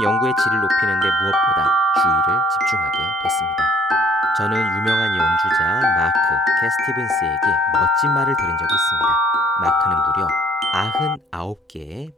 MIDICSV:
0, 0, Header, 1, 2, 480
1, 0, Start_track
1, 0, Tempo, 640342
1, 48, Time_signature, 3, 2, 24, 8
1, 8366, End_track
2, 0, Start_track
2, 0, Title_t, "Glockenspiel"
2, 0, Program_c, 0, 9
2, 46, Note_on_c, 0, 79, 82
2, 282, Note_on_c, 0, 91, 94
2, 290, Note_on_c, 0, 89, 70
2, 516, Note_off_c, 0, 91, 0
2, 525, Note_on_c, 0, 91, 93
2, 528, Note_on_c, 0, 94, 79
2, 743, Note_off_c, 0, 91, 0
2, 750, Note_off_c, 0, 89, 0
2, 759, Note_on_c, 0, 89, 87
2, 765, Note_on_c, 0, 103, 76
2, 991, Note_off_c, 0, 79, 0
2, 999, Note_on_c, 0, 86, 75
2, 1000, Note_on_c, 0, 79, 75
2, 1003, Note_off_c, 0, 89, 0
2, 1235, Note_on_c, 0, 89, 71
2, 1237, Note_off_c, 0, 86, 0
2, 1246, Note_on_c, 0, 86, 78
2, 1464, Note_off_c, 0, 79, 0
2, 1470, Note_off_c, 0, 89, 0
2, 1473, Note_on_c, 0, 79, 82
2, 1477, Note_off_c, 0, 94, 0
2, 1477, Note_off_c, 0, 103, 0
2, 1479, Note_on_c, 0, 89, 75
2, 1485, Note_off_c, 0, 86, 0
2, 1708, Note_off_c, 0, 89, 0
2, 1717, Note_on_c, 0, 89, 65
2, 1954, Note_on_c, 0, 96, 73
2, 2200, Note_on_c, 0, 103, 68
2, 2429, Note_off_c, 0, 79, 0
2, 2438, Note_on_c, 0, 79, 70
2, 2440, Note_off_c, 0, 96, 0
2, 2442, Note_off_c, 0, 89, 0
2, 2442, Note_off_c, 0, 103, 0
2, 2685, Note_on_c, 0, 93, 80
2, 2686, Note_on_c, 0, 88, 69
2, 2926, Note_on_c, 0, 91, 81
2, 2928, Note_off_c, 0, 79, 0
2, 2930, Note_off_c, 0, 88, 0
2, 2934, Note_on_c, 0, 81, 78
2, 2937, Note_off_c, 0, 93, 0
2, 3171, Note_on_c, 0, 89, 65
2, 3413, Note_on_c, 0, 96, 75
2, 3641, Note_off_c, 0, 91, 0
2, 3650, Note_on_c, 0, 91, 86
2, 3657, Note_on_c, 0, 105, 70
2, 3876, Note_off_c, 0, 91, 0
2, 3885, Note_off_c, 0, 89, 0
2, 3889, Note_off_c, 0, 81, 0
2, 3894, Note_on_c, 0, 89, 76
2, 3898, Note_on_c, 0, 81, 76
2, 4125, Note_off_c, 0, 89, 0
2, 4127, Note_on_c, 0, 93, 89
2, 4134, Note_on_c, 0, 89, 68
2, 4358, Note_on_c, 0, 91, 90
2, 4374, Note_off_c, 0, 89, 0
2, 4374, Note_off_c, 0, 96, 0
2, 4376, Note_off_c, 0, 81, 0
2, 4376, Note_off_c, 0, 105, 0
2, 4376, Note_on_c, 0, 79, 85
2, 4377, Note_off_c, 0, 93, 0
2, 4601, Note_off_c, 0, 91, 0
2, 4610, Note_on_c, 0, 91, 85
2, 4611, Note_on_c, 0, 82, 66
2, 4838, Note_off_c, 0, 91, 0
2, 4847, Note_on_c, 0, 91, 73
2, 4850, Note_on_c, 0, 94, 94
2, 5089, Note_on_c, 0, 98, 74
2, 5315, Note_off_c, 0, 79, 0
2, 5324, Note_on_c, 0, 79, 74
2, 5557, Note_off_c, 0, 82, 0
2, 5559, Note_off_c, 0, 91, 0
2, 5566, Note_on_c, 0, 82, 72
2, 5568, Note_on_c, 0, 91, 87
2, 5588, Note_off_c, 0, 94, 0
2, 5795, Note_off_c, 0, 82, 0
2, 5803, Note_off_c, 0, 79, 0
2, 5804, Note_on_c, 0, 82, 83
2, 5805, Note_off_c, 0, 98, 0
2, 5809, Note_on_c, 0, 89, 85
2, 5813, Note_off_c, 0, 91, 0
2, 6036, Note_off_c, 0, 89, 0
2, 6045, Note_on_c, 0, 89, 65
2, 6285, Note_on_c, 0, 98, 81
2, 6474, Note_on_c, 0, 91, 63
2, 6518, Note_on_c, 0, 106, 75
2, 6523, Note_off_c, 0, 91, 0
2, 6527, Note_off_c, 0, 89, 0
2, 6536, Note_on_c, 0, 89, 82
2, 6744, Note_off_c, 0, 82, 0
2, 6753, Note_on_c, 0, 82, 72
2, 6773, Note_off_c, 0, 89, 0
2, 6773, Note_on_c, 0, 86, 77
2, 7003, Note_on_c, 0, 89, 73
2, 7233, Note_off_c, 0, 82, 0
2, 7235, Note_off_c, 0, 106, 0
2, 7238, Note_off_c, 0, 98, 0
2, 7238, Note_on_c, 0, 79, 79
2, 7239, Note_off_c, 0, 89, 0
2, 7250, Note_on_c, 0, 88, 72
2, 7258, Note_off_c, 0, 86, 0
2, 7467, Note_off_c, 0, 88, 0
2, 7476, Note_on_c, 0, 88, 65
2, 7715, Note_on_c, 0, 96, 73
2, 7962, Note_on_c, 0, 103, 75
2, 8198, Note_off_c, 0, 79, 0
2, 8207, Note_on_c, 0, 79, 68
2, 8366, Note_off_c, 0, 79, 0
2, 8366, Note_off_c, 0, 88, 0
2, 8366, Note_off_c, 0, 96, 0
2, 8366, Note_off_c, 0, 103, 0
2, 8366, End_track
0, 0, End_of_file